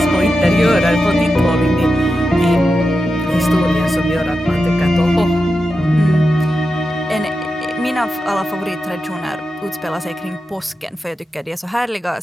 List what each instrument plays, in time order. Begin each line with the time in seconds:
Already playing: grand piano A#1 F2, violin D5
0.00 grand piano D4, cello D#4, violin D#5
0.21 grand piano A#3, cello D4, violin D5
0.43 grand piano A#1, cello D#4, violin D#5
0.67 grand piano F2
0.89 grand piano D4
1.13 grand piano A#3, cello D4, violin D5
1.35 grand piano B1, cello D#4, violin B4 D#5
1.60 grand piano F#2
1.82 grand piano D#4, violin F#4
2.07 grand piano A#3
2.31 grand piano A#1, cello F4, violin A#4 F5
2.55 grand piano A#2, cello C#4, violin C#5
2.80 grand piano D#4, cello D#4, violin D#5
3.06 grand piano A#3
3.32 grand piano A#1, violin C#5
3.60 grand piano A#2
3.87 grand piano D#4, violin D#5
4.17 grand piano A#3
4.45 grand piano A#1, cello F4, violin D5 F5
4.79 grand piano F2
5.14 grand piano D4
5.47 grand piano A#3
5.76 grand piano D#2, cello D#4, violin F#4 D#5
5.85 grand piano D#3
5.92 grand piano A#3
5.99 grand piano D#4
6.06 grand piano F#4
6.13 grand piano D#5